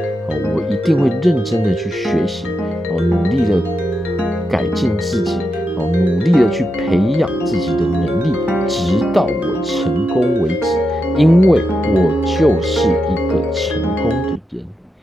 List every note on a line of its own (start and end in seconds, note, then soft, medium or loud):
0.00 1.90 G#2 medium
0.00 1.75 C5 medium
0.00 0.21 C5 medium
0.30 0.48 D#4 medium
0.30 0.48 A#4 medium
0.44 0.61 G#3 medium
0.44 0.62 D#5 medium
0.58 0.75 C5 medium
0.71 0.88 A#4 medium
0.84 1.01 F4 medium
0.84 1.02 G4 medium
0.98 1.15 G3 medium
0.98 1.15 F5 medium
1.11 1.29 A#4 medium
1.24 1.42 G4 medium
1.24 1.42 F5 medium
1.37 1.55 D#4 medium
1.51 1.69 A#4 medium
1.51 1.69 F5 medium
1.64 1.82 G4 medium
1.64 1.82 C5 medium
1.78 1.95 G#4 medium
1.91 2.09 F4 medium
1.91 2.09 A#4 medium
2.05 6.19 F2 medium
2.05 2.22 G#3 medium
2.05 6.16 G#4 medium
2.05 2.22 G#4 medium
2.05 2.22 F5 medium
2.18 2.36 C5 medium
2.44 2.62 D#4 medium
2.44 2.62 A#4 medium
2.59 2.76 G#3 medium
2.59 2.76 D#5 medium
2.72 2.89 C5 medium
2.85 3.02 A#4 medium
2.98 3.16 F4 medium
2.98 3.16 G4 medium
3.12 3.29 G3 medium
3.12 3.29 F5 medium
3.25 3.43 A#4 medium
3.38 3.56 G4 medium
3.38 3.56 F5 medium
3.52 3.70 D#4 medium
3.65 3.83 A#4 medium
3.65 3.83 F5 medium
3.79 3.96 G4 medium
3.79 3.96 C5 medium
3.92 4.10 G#4 medium
4.05 4.23 F4 medium
4.05 4.23 A#4 medium
4.19 4.36 G#3 medium
4.19 4.37 G#4 medium
4.19 4.36 F5 medium
4.32 4.50 C5 medium
4.58 4.77 D#4 medium
4.58 4.76 A#4 medium
4.72 4.90 G#3 medium
4.72 4.90 D#5 medium
4.86 5.03 C5 medium
4.99 5.17 A#4 medium
5.12 5.30 F4 medium
5.12 5.30 G4 medium
5.26 5.44 G3 medium
5.26 5.43 F5 medium
5.40 5.57 A#4 medium
5.53 5.71 G4 medium
5.53 5.71 F5 medium
5.67 5.84 D#4 medium
5.80 5.97 A#4 medium
5.80 5.97 F5 medium
5.94 6.11 G4 medium
5.94 6.11 C5 medium
6.07 6.24 G#4 medium
6.21 6.38 F4 medium
6.21 6.38 A#4 medium
6.33 10.47 C#2 medium
6.33 6.51 G3 medium
6.33 10.32 F4 medium
6.33 6.51 G4 medium
6.33 6.51 F5 medium
6.48 6.65 C#5 medium
6.61 6.78 F5 medium
6.74 6.91 C#4 medium
6.74 6.91 C5 medium
6.87 7.04 G3 medium
6.87 7.05 D#5 medium
7.01 7.18 C#5 medium
7.14 7.31 C5 medium
7.27 7.45 D#4 medium
7.27 7.45 G4 medium
7.40 7.58 F3 medium
7.40 7.58 F5 medium
7.54 7.71 C#4 medium
7.54 7.71 C5 medium
7.67 7.85 F4 medium
7.67 7.85 F5 medium
7.81 7.98 C#4 medium
7.93 8.12 G#4 medium
7.93 8.11 F5 medium
8.07 8.25 F4 medium
8.07 8.25 C#5 medium
8.21 8.38 G4 medium
8.34 8.52 D#4 medium
8.34 8.52 C5 medium
8.48 8.65 G3 medium
8.48 8.65 G4 medium
8.48 8.65 F5 medium
8.61 8.79 C#5 medium
8.76 8.92 F5 medium
8.89 9.05 C#4 medium
8.89 9.06 C5 medium
9.01 9.19 G3 medium
9.01 9.19 D#5 medium
9.15 9.32 C#5 medium
9.28 9.46 C5 medium
9.42 9.59 D#4 medium
9.42 9.59 G4 medium
9.55 9.72 F3 medium
9.55 9.72 F5 medium
9.69 9.86 C#4 medium
9.69 9.86 C5 medium
9.82 9.99 F4 medium
9.82 9.99 F5 medium
9.96 10.13 C#4 medium
10.09 10.26 G#4 medium
10.09 10.26 F5 medium
10.22 10.39 F4 medium
10.22 10.40 C#5 medium
10.36 10.53 G4 medium
10.49 10.66 D#4 medium
10.49 10.66 C5 medium
10.62 14.36 D#2 medium
10.62 10.79 A#3 medium
10.62 14.36 G#4 medium
10.62 10.79 A#4 medium
10.62 10.80 G#5 medium
10.76 10.93 C#5 medium
10.90 11.06 G#5 medium
11.02 11.20 C#4 medium
11.02 11.20 C5 medium
11.15 11.33 A#3 medium
11.15 11.33 D#5 medium
11.29 11.46 C#5 medium
11.43 11.60 C5 medium
11.56 11.73 D#4 medium
11.56 11.74 G#4 medium
11.69 11.86 G#3 medium
11.69 11.87 G#5 medium
11.83 12.00 C#4 medium
11.83 12.00 C5 medium
11.96 12.13 G#4 medium
11.96 12.14 G#5 medium
12.09 12.27 C#4 medium
12.23 12.40 C5 medium
12.23 12.40 G#5 medium
12.36 12.53 G#4 medium
12.36 12.54 C#5 medium
12.49 12.67 A#4 medium
12.63 12.80 D#4 medium
12.63 12.81 C5 medium
12.76 12.94 A#3 medium
12.76 12.94 A#4 medium
12.76 12.94 G#5 medium
12.90 13.07 C#5 medium
13.03 13.21 G#5 medium
13.16 13.34 C#4 medium
13.16 13.34 C5 medium
13.30 13.47 A#3 medium
13.30 13.47 D#5 medium
13.44 13.61 C#5 medium
13.57 13.74 C5 medium
13.70 13.87 D#4 medium
13.70 13.88 G#4 medium
13.84 14.01 G#3 medium
13.84 14.01 G#5 medium
13.97 14.14 C#4 medium
13.97 14.14 C5 medium
14.11 14.28 G#4 medium
14.11 14.28 G#5 medium
14.24 14.36 C#4 medium